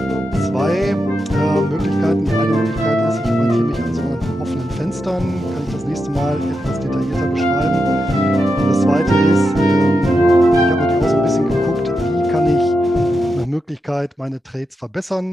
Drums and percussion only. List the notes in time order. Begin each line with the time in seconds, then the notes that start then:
0.08 snare
0.33 concert bass drum, snare
0.57 snare
0.69 snare
0.82 concert bass drum, snare
1.18 snare
1.30 concert bass drum, snare
1.54 snare
1.79 concert bass drum, snare
1.91 snare
2.03 snare
2.27 concert bass drum, snare, crash
2.52 snare
2.64 snare
2.76 concert bass drum, snare
3.13 snare
3.25 concert bass drum, snare
3.49 snare
3.73 concert bass drum, snare
3.85 snare
3.97 snare
4.21 concert bass drum, snare
4.45 snare
4.58 snare
4.70 concert bass drum, snare
5.06 snare
5.19 concert bass drum, snare
5.67 concert bass drum, snare
6.15 concert bass drum, snare, crash
6.40 snare
6.52 snare
6.64 concert bass drum, snare
7.01 snare
7.13 concert bass drum, snare
7.37 snare
7.60 concert bass drum, snare
7.72 snare
7.84 snare
8.08 concert bass drum, snare
8.33 snare
8.45 snare
8.57 concert bass drum, snare
8.94 snare
9.07 concert bass drum, snare
9.31 snare
9.55 concert bass drum, snare
9.68 snare
9.79 snare
10.03 concert bass drum, snare, crash
10.27 snare
10.40 snare
10.52 concert bass drum, snare
10.89 snare
11.01 concert bass drum, snare
11.26 snare
11.50 concert bass drum, snare
11.61 snare
11.74 snare
11.98 concert bass drum, snare
12.22 snare
12.34 snare
12.47 concert bass drum, snare
12.83 snare
12.95 concert bass drum, snare